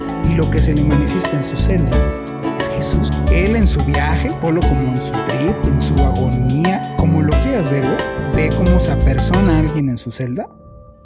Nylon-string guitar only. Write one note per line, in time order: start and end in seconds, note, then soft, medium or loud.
0.00 0.87 C#4 medium
0.00 0.88 E4 medium
0.00 0.89 F#4 medium
0.00 0.89 A4 loud
0.90 1.06 C#4 medium
0.90 1.07 E4 medium
0.90 1.07 F#4 medium
0.90 1.07 B4 medium
1.08 1.88 C#4 medium
1.08 1.89 E4 medium
1.08 1.89 F#4 medium
1.12 1.90 A4 medium
1.92 2.40 C#3 medium
1.92 2.40 E4 medium
1.92 2.41 F#4 medium
1.92 2.41 A4 loud
2.43 4.58 C#3 medium
2.43 4.58 E4 medium
2.43 4.59 F#4 medium
2.47 4.60 A4 loud
4.62 5.10 C#4 medium
4.62 5.10 E4 medium
4.62 5.10 F#4 medium
4.62 5.11 A4 loud
5.13 7.27 C#3 medium
5.13 7.28 E4 medium
5.13 7.29 F#4 medium
5.17 7.30 A4 loud
7.31 7.79 C4 medium
7.31 7.79 E4 medium
7.31 7.80 G4 medium
7.31 7.80 B4 loud
7.82 9.79 C4 medium
7.82 9.79 E4 medium
7.82 9.79 G4 medium
7.86 9.79 A4 medium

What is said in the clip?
y lo que se le manifiesta en su celda es Jesús. Él en su viaje, polo como en su trip, en su agonía, como lo quieras ver, güey, ve cómo se apersona a alguien en su celda,